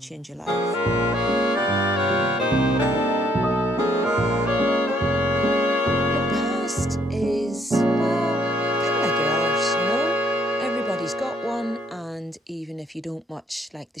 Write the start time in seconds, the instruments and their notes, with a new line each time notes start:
0.47 saxophone section F3 A#3 C#4 G#4
0.73 saxophone section G#3 C#4 F4 A#4
0.86 grand piano A#1
1.13 saxophone section A#3 F4 G#4 C#5
1.27 grand piano G#3 A#3 C#4
1.55 saxophone section B3 F4 G4 D5
1.68 grand piano G2
1.96 saxophone section B3 F4 G4 C#5
2.10 grand piano G3 B3 F4
2.39 saxophone section A#3 D#4 G4 C5
2.51 grand piano C2 C3
2.79 saxophone section G3 D4 D#4 A4
2.93 grand piano A#3 C4 D4 D#4
3.35 grand piano B1
3.77 saxophone section F3 A3 C#4 G#4, grand piano A3 B3 C#4 D#4
4.03 saxophone section G#3 C#4 F4 A#4
4.18 grand piano A#1
4.46 saxophone section A#3 F4 G#4 C#5
4.59 grand piano G#3 A#3 C#4
4.87 saxophone section A#3 F4 G#4 C#5
5.01 grand piano F1
5.43 grand piano G#3 A#3 C#4
5.86 grand piano F1 F2
6.31 grand piano G#3 A#3 C#4
6.77 grand piano F1
7.22 grand piano G#3 A#3 C#4
7.70 grand piano A#2 F3 G#3 A#3 C#4, saxophone section A#3 F4 G#4 C#5